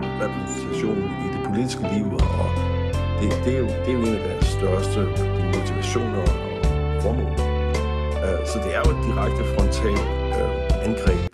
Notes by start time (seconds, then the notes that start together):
Already playing: C2 C3 B3 D4 E4
0.00 C2 G4
0.36 C3
0.72 E3
1.08 C3
1.45 G2 G5
1.82 C3 A4 E5
2.19 F1 F3 C4 D4 A4 D5 F5 A5, kick, crash
2.23 B4
2.56 C4 D4 A4, closed hi-hat
2.93 F1 F3 C4 D4 A4 C5, closed hi-hat
3.29 F3 C4 D4 A4, cross-stick, closed hi-hat
3.67 F3 C4 D4 A4, closed hi-hat
4.04 C4 D4 A4, closed hi-hat
4.40 G1 G2 D3 E3 G3 B3 G4 E5 B5, kick, closed hi-hat
4.78 E3 G3 B3 D4 G4, closed hi-hat
5.14 G1 E3 G3 B3 G4, closed hi-hat
5.52 G2 D3 E3 G3 B3 D4 G4, cross-stick, closed hi-hat
5.64 F#4
5.88 E3 G3 B3 G4, cross-stick, closed hi-hat
6.26 E3 G3 B3 G4 A4, kick, closed hi-hat
6.62 D2 D3 A3 C4 F#4 A4 D5 F#5 A5, kick, closed hi-hat
6.99 A3 C4 F#4, closed hi-hat
7.03 A3
7.37 D2 D3 A3 C4 F#4 B4, closed hi-hat
7.74 D3 A3 C4 F#4, cross-stick, closed hi-hat
7.78 C5
8.10 D3 A3 C4 F#4, closed hi-hat
8.16 D5
8.47 A3 C4 F#4 D5, closed hi-hat
8.84 C2 C3 E3 G3 E4 G4 E5 G5 B5, kick, closed hi-hat
8.88 C5
9.21 G3 E4, closed hi-hat
9.26 G3
9.58 C2 E3 G3 E4, kick, closed hi-hat
9.95 C3 E3 G3 E4 G4, cross-stick, closed hi-hat
10.01 B4
10.31 E3 G3 G5, closed hi-hat
10.36 E4
10.69 G3 B3 E4 E5, kick, closed hi-hat
10.74 B4
11.06 F1 D3 F3 C4 F4 A4 F5 C6 D6, kick, crash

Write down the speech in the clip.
repræsentation i det politiske liv og Det, det, er, jo, det er jo en af deres største motivationer og formål. Øh, så det er jo et direkte frontal øh, angreb